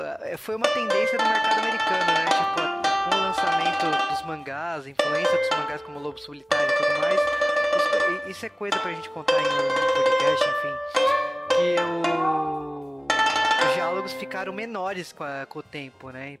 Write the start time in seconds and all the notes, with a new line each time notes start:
Already playing: D3
0.64 D5
0.90 C5
1.19 A4
1.25 A4
1.35 A4
1.44 A4
1.51 A4
1.58 A4
1.63 A4
1.72 A4
1.80 A4
1.87 A4
1.94 A4
2.01 A4
2.08 A4
2.16 A4
2.27 G3
2.31 G4
2.57 F4
2.84 G4
3.12 A4
3.38 G4
3.47 G4
3.52 G4
3.61 G4
3.65 G4
3.73 G4
3.80 G4
3.85 G4
3.93 G4
3.99 G4
4.99 D5
5.15 D5
5.25 C5
5.51 A4
6.52 D5
6.60 D5
6.69 D5
6.76 D5
6.83 D5
6.90 D5
6.95 D5
7.03 D5
7.11 D5
7.17 D5
7.27 D5
7.33 D5
7.41 D5
7.49 D5
7.56 D5
7.64 D5
7.73 D5
7.79 D5
7.86 D5
7.93 D5
8.00 D5
8.72 A4
9.28 C5
9.38 C5
9.45 C5
9.50 C5
9.59 C5
9.70 C5
9.76 C5
9.82 C5
9.88 C5
9.95 C5
10.06 C5
10.12 C5
10.20 C5
10.27 C5
10.41 D5
10.95 D3 D5
11.50 C5
11.77 A4
12.04 F4
12.27 G4
13.10 A4
13.19 A4
13.26 A4
13.36 A4
13.45 A4
13.51 A4
13.59 C3 C5